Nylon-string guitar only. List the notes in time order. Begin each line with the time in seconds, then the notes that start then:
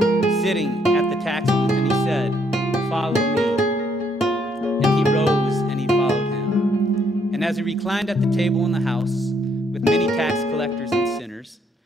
0.01 A#4
0.23 G#4
0.85 F4
1.48 G4
1.69 G#4
1.90 G4
2.53 F4
2.74 G4
3.15 G#4
3.37 A#4
3.58 G#4
4.21 F4
4.84 G4
5.05 G#4
5.27 G4
5.89 F4
6.09 G#4
9.87 G#4
10.08 A#4
10.29 G#4
10.92 F4